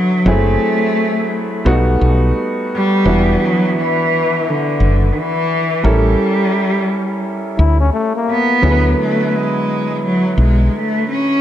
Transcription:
0.00 0.22 D3 medium
0.00 0.22 F#3 medium
0.00 0.31 F#3 medium
0.00 0.22 B3 medium
0.00 0.22 C#4 medium
0.00 0.23 E4 medium
0.26 0.56 F#1 loud
0.26 1.63 F#3 medium
0.26 1.63 A3 medium
0.26 1.63 C4 medium
0.26 1.64 E4 medium
0.26 1.64 G#4 medium
0.30 1.68 A3 medium
1.65 1.96 B1 loud
1.65 3.02 G3 medium
1.65 3.03 A3 medium
1.65 3.03 B3 medium
1.65 3.03 D#4 medium
1.65 3.03 F#4 medium
2.01 2.31 B1 loud
2.75 3.46 G3 loud
3.05 3.35 E1 loud
3.05 5.81 E3 medium
3.05 5.81 B3 medium
3.05 5.81 D4 medium
3.05 5.81 E4 medium
3.05 5.82 F#4 medium
3.44 3.77 F#3 loud
3.79 4.51 E3 medium
4.49 5.14 D3 medium
4.80 5.10 F#1 medium
5.12 5.19 D#3 medium
5.18 5.89 E3 medium
5.83 6.15 A1 medium
5.83 8.59 G3 medium
5.83 7.26 G3 loud
5.83 8.60 C#4 medium
5.83 8.60 E4 medium
5.83 8.60 A4 medium
5.83 8.59 A#4 medium
7.58 7.89 D2 medium
7.58 7.80 E4 medium
7.81 7.92 C#4 medium
7.93 8.15 A3 medium
8.16 8.61 A#3 medium
8.30 8.95 B3 loud
8.62 8.93 D2 medium
8.62 11.39 D3 medium
8.62 11.38 F#3 medium
8.62 11.38 B3 medium
8.62 11.39 E4 medium
8.62 8.73 G#4 medium
8.71 11.41 B4 medium
9.00 9.30 A3 medium
9.30 9.36 A3 medium
9.35 10.04 G#3 medium
10.06 10.37 F#3 medium
10.38 10.68 B1 medium
10.38 10.69 G#3 medium
10.69 10.78 G#3 medium
10.76 11.09 A3 medium
11.10 11.41 C#4 loud

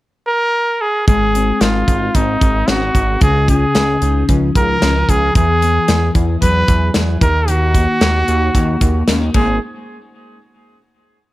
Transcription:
0.27 0.83 A#4 loud
0.81 1.07 G#4 medium
1.08 1.52 G#1 medium
1.08 4.29 G#3 medium
1.08 1.63 G#4 medium
1.08 kick loud
1.08 closed hi-hat medium
1.35 2.14 C4 medium
1.35 closed hi-hat medium
1.61 1.83 G#1 loud
1.61 2.17 F4 medium
1.61 2.40 A#4 medium
1.61 snare loud
1.61 closed hi-hat medium
1.88 2.10 G#1 medium
1.88 2.68 D#4 medium
1.88 kick medium
1.88 closed hi-hat medium
2.15 2.37 G#1 medium
2.15 3.27 C4 medium
2.15 2.70 D#4 medium
2.15 kick medium
2.15 closed hi-hat medium
2.41 2.64 G#1 medium
2.41 2.94 A#4 medium
2.41 kick medium
2.41 closed hi-hat medium
2.68 2.90 G#1 loud
2.68 2.82 C#4 medium
2.68 3.22 F#4 medium
2.68 snare medium
2.68 closed hi-hat medium
2.82 3.27 D#4 soft
2.95 3.17 G#1 loud
2.95 3.27 A#4 medium
2.95 kick medium
2.95 closed hi-hat medium
3.21 3.66 C#2 loud
3.21 5.35 C#3 medium
3.21 3.47 G#4 medium
3.21 kick loud
3.21 closed hi-hat medium
3.48 4.81 C#4 medium
3.48 4.25 G#4 medium
3.48 kick medium
3.48 closed hi-hat medium
3.75 3.97 C#2 loud
3.75 4.55 G#4 medium
3.75 snare medium
3.75 closed hi-hat medium
4.02 4.24 C#2 medium
4.02 4.82 D#4 medium
4.02 closed hi-hat medium
4.29 4.51 C#2 loud
4.29 5.41 F3 medium
4.29 kick medium
4.29 closed hi-hat medium
4.55 4.77 C#2 medium
4.55 4.69 F#4 medium
4.55 5.11 A#4 loud
4.55 kick medium
4.55 closed hi-hat medium
4.69 5.07 G#4 soft
4.82 5.04 C#2 loud
4.82 4.95 C#4 medium
4.82 snare medium
4.82 closed hi-hat medium
4.95 5.41 D#4 soft
5.09 5.31 C#2 loud
5.09 5.41 G#4 medium
5.09 5.36 G#4 medium
5.09 kick medium
5.09 closed hi-hat medium
5.35 5.79 E2 medium
5.35 7.27 E3 medium
5.35 6.12 G#4 medium
5.35 kick loud
5.35 closed hi-hat medium
5.62 7.27 B3 medium
5.62 closed hi-hat medium
5.88 6.11 E2 loud
5.88 6.68 G#4 medium
5.88 snare loud
5.88 closed hi-hat medium
6.15 6.37 E2 medium
6.15 6.94 E4 medium
6.15 kick medium
6.15 closed hi-hat medium
6.42 6.64 E2 medium
6.42 7.21 F#3 medium
6.42 6.92 B4 loud
6.42 kick medium
6.42 closed hi-hat medium
6.68 6.90 E2 medium
6.68 7.27 G#4 medium
6.68 kick medium
6.68 closed hi-hat medium
6.94 7.17 E2 medium
6.94 7.27 E4 medium
6.94 snare medium
6.94 closed hi-hat medium
7.21 7.87 D#2 loud
7.21 7.48 D#3 medium
7.21 7.51 A#4 loud
7.21 kick medium
7.21 closed hi-hat medium
7.48 9.34 D#3 medium
7.48 9.08 F#4 medium
7.48 closed hi-hat medium
7.75 8.55 A#3 medium
7.75 kick medium
7.75 closed hi-hat medium
8.01 8.23 D#2 loud
8.01 snare loud
8.01 closed hi-hat medium
8.28 8.50 D#2 medium
8.28 9.08 D#4 medium
8.28 closed hi-hat medium
8.55 8.77 D#2 loud
8.55 9.35 A#3 medium
8.55 kick medium
8.55 closed hi-hat medium
8.81 9.03 D#2 medium
8.81 9.35 F#4 medium
8.81 kick medium
8.81 closed hi-hat medium
9.08 9.30 D#2 loud
9.08 9.22 C#4 medium
9.08 snare medium
9.08 closed hi-hat medium
9.22 9.35 D#4 soft
9.34 9.59 G#1 medium
9.34 9.56 G#3 medium
9.34 9.56 A#3 medium
9.34 9.56 D#4 medium
9.34 9.60 G#4 medium
9.34 9.57 G#4 medium
9.34 9.57 C5 medium
9.34 kick medium
9.34 crash medium

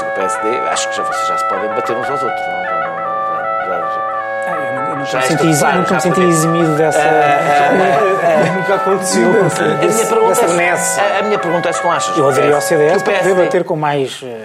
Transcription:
0.00 13.54 A2 medium
0.00 0.20 C#5 loud
0.20 0.35 A4 medium
0.35 0.39 B4 medium
0.39 0.74 A4 medium
0.74 0.97 C#5 loud
0.74 0.78 E5 loud
0.97 1.12 D5 medium
1.12 1.53 E5 loud
1.12 1.15 F#5 loud
1.53 1.60 B4 medium
1.53 1.57 C#5 loud
1.60 1.71 C#5 loud
1.71 1.85 A4 medium
1.85 1.89 E5 loud
1.89 2.03 C#5 loud
2.03 2.09 F#5 medium
2.09 2.28 E5 medium
2.28 2.64 F#5 loud
2.64 2.82 E5 loud
2.64 2.67 A5 loud
2.82 2.98 C#5 medium
2.82 2.85 F#5 medium
2.98 3.05 E5 medium
3.05 3.38 D5 loud
3.38 3.44 F#5 medium
3.44 3.60 E5 loud
3.60 3.72 E5 medium
3.60 3.64 F#5 medium
3.72 3.82 E5 medium
3.72 3.76 F#5 medium
3.82 4.09 D5 medium
4.09 4.20 D5 medium
4.09 4.13 E5 medium
4.20 4.52 C#5 loud
4.52 4.57 E5 loud
4.57 4.77 C#5 loud
4.77 4.92 A4 medium
4.92 4.96 E5 medium
4.96 5.15 C#5 medium
5.15 5.31 E5 medium
5.31 5.41 F#5 loud
5.31 5.34 A5 loud
5.41 5.47 E5 medium
5.47 5.69 F#5 loud
5.69 5.91 E5 loud
5.69 5.72 A5 loud
5.91 6.10 C#5 medium
6.10 6.43 D5 loud
6.43 6.47 E5 medium
6.47 6.61 D5 medium
6.61 6.66 F#5 medium
6.66 6.77 E5 medium
6.77 6.83 G5 medium
6.83 7.22 F#5 loud
7.22 7.56 E5 loud
7.56 7.61 F#5 medium
7.61 7.81 B4 medium
7.81 7.96 C#5 medium
7.96 8.18 D5 loud
7.96 7.99 E5 loud
8.18 8.36 C#5 medium
8.36 8.43 B4 medium
8.43 8.50 C#5 medium
8.50 8.73 B4 medium
8.73 8.89 A4 medium
8.89 9.03 C#5 medium
8.89 8.92 E5 medium
9.03 9.12 C#5 medium
9.12 9.40 B4 medium
9.40 9.52 B4 medium
9.40 9.43 C#5 medium
9.52 10.58 A4 medium
10.58 10.65 C#5 medium
10.65 10.99 B4 medium
10.99 11.03 C#5 medium
11.03 11.36 A4 medium
11.36 11.40 E5 medium
11.40 11.49 C#5 medium
11.49 11.55 B4 medium
11.55 11.74 C#5 medium
11.74 11.78 E5 loud
11.78 11.92 C#5 loud
11.92 12.30 D5 medium
11.92 11.96 E5 medium
12.30 12.49 E5 medium
12.30 12.33 F#5 medium
12.49 12.53 F#5 medium
12.53 13.54 C#5 medium

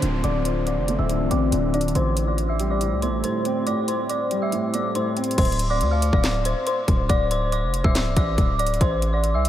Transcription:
0.00 0.23 D1 loud
0.00 0.24 D3 medium
0.00 1.92 D3 medium
0.00 0.24 A3 medium
0.00 0.66 C4 medium
0.00 1.92 C4 medium
0.00 1.10 D4 medium
0.00 1.92 F4 medium
0.00 0.22 C5 medium
0.00 0.21 C6 medium
0.00 closed hi-hat medium
0.00 downlifter medium
0.24 0.79 D1 loud
0.24 1.08 D3 medium
0.24 0.43 D5 medium
0.24 0.42 D6 loud
0.24 closed hi-hat medium
0.45 0.64 C5 medium
0.45 0.64 C6 medium
0.45 closed hi-hat medium
0.67 0.97 D5 medium
0.67 0.97 D6 medium
0.67 closed hi-hat medium
0.77 0.98 F1 medium
0.88 1.95 A3 medium
0.88 closed hi-hat medium
0.98 1.22 D1 loud
0.98 1.29 E5 medium
0.98 1.29 E6 medium
1.09 1.51 D3 medium
1.09 closed hi-hat medium
1.20 1.30 C1 loud
1.31 1.51 A1 loud
1.31 1.95 C4 medium
1.31 1.71 D5 medium
1.31 1.71 D6 medium
1.31 closed hi-hat medium
1.52 1.93 D1 loud
1.52 1.95 D3 loud
1.52 closed hi-hat medium
1.73 1.95 D4 medium
1.73 1.92 D5 medium
1.73 1.92 D6 medium
1.73 closed hi-hat medium
1.81 closed hi-hat medium
1.88 closed hi-hat medium
1.95 2.93 A1 loud
1.95 2.80 A2 medium
1.95 5.35 A3 medium
1.95 5.35 G4 medium
1.95 5.35 C5 medium
1.95 2.26 C5 medium
1.95 2.25 C6 loud
1.95 closed hi-hat medium
2.17 closed hi-hat medium
2.27 2.46 D5 medium
2.27 2.46 D6 medium
2.38 closed hi-hat medium
2.49 2.68 E5 medium
2.49 2.67 E6 medium
2.59 3.67 G3 medium
2.59 closed hi-hat medium
2.70 3.01 D5 medium
2.70 3.00 D6 medium
2.81 3.22 A2 medium
2.81 closed hi-hat medium
2.92 3.09 C2 loud
3.02 4.10 A3 medium
3.02 3.21 C5 medium
3.02 3.21 C6 medium
3.02 closed hi-hat medium
3.08 3.23 A1 loud
3.24 3.65 A2 medium
3.24 3.65 C5 medium
3.24 3.64 C6 medium
3.24 closed hi-hat medium
3.45 4.53 C4 medium
3.45 closed hi-hat medium
3.66 4.51 A2 medium
3.66 3.86 D5 medium
3.66 3.85 D6 loud
3.66 closed hi-hat medium
3.88 4.07 C5 medium
3.88 4.07 C6 medium
3.88 closed hi-hat medium
4.09 4.40 D5 medium
4.09 4.40 D6 medium
4.09 closed hi-hat medium
4.31 5.38 G3 medium
4.31 closed hi-hat medium
4.42 4.72 E5 medium
4.42 4.72 E6 medium
4.52 4.94 A2 medium
4.52 closed hi-hat medium
4.74 5.38 A3 medium
4.74 4.93 D5 medium
4.74 4.92 D6 medium
4.74 closed hi-hat medium
4.95 5.38 A2 medium
4.95 5.14 C5 medium
4.95 5.14 C6 medium
4.95 closed hi-hat medium
5.17 5.38 C4 medium
5.17 closed hi-hat medium
5.24 closed hi-hat medium
5.31 closed hi-hat medium
5.38 5.82 D1 loud
5.38 5.69 C5 medium
5.38 5.68 C6 loud
5.38 kick medium
5.38 closed hi-hat medium
5.38 crash medium
5.45 closed hi-hat medium
5.52 closed hi-hat medium
5.59 closed hi-hat medium
5.70 5.89 D5 medium
5.70 5.89 D6 medium
5.81 6.11 D2 loud
5.81 closed hi-hat medium
5.91 6.11 F5 medium
5.91 6.10 F6 medium
6.02 closed hi-hat medium
6.13 6.54 D1 loud
6.13 6.44 D5 medium
6.13 6.43 D6 medium
6.13 kick loud
6.24 snare loud
6.24 clap medium
6.24 closed hi-hat medium
6.45 6.64 C5 medium
6.45 6.64 C6 medium
6.45 closed hi-hat medium
6.67 7.07 C5 medium
6.67 7.07 C6 medium
6.67 closed hi-hat medium
6.88 7.09 D1 loud
6.88 kick medium
6.88 closed hi-hat medium
7.09 7.64 D1 loud
7.09 7.28 D5 medium
7.09 7.28 D6 loud
7.09 kick loud
7.09 closed hi-hat medium
7.31 7.50 C5 medium
7.31 7.50 C6 medium
7.31 closed hi-hat medium
7.52 7.83 D5 medium
7.52 7.83 D6 medium
7.52 closed hi-hat medium
7.63 7.83 F1 loud
7.74 closed hi-hat medium
7.84 8.07 D1 loud
7.84 8.15 E5 medium
7.84 8.15 E6 medium
7.84 kick loud
7.95 snare loud
7.95 clap medium
7.95 closed hi-hat medium
8.06 8.16 C1 loud
8.16 8.37 A1 loud
8.16 8.57 D5 medium
8.16 8.57 D6 medium
8.16 kick loud
8.16 closed hi-hat medium
8.38 8.79 D1 loud
8.38 kick loud
8.38 closed hi-hat medium
8.59 8.78 D5 medium
8.59 8.78 D6 medium
8.59 closed hi-hat medium
8.67 closed hi-hat medium
8.74 closed hi-hat medium
8.81 9.36 A1 loud
8.81 9.12 C5 medium
8.81 9.11 C6 loud
8.81 kick loud
8.81 closed hi-hat medium
9.02 closed hi-hat medium
9.13 9.32 D5 medium
9.13 9.32 D6 medium
9.24 closed hi-hat medium
9.34 9.47 C2 loud
9.34 9.49 E5 medium
9.34 9.49 E6 medium
9.45 9.49 A1 loud
9.45 closed hi-hat medium

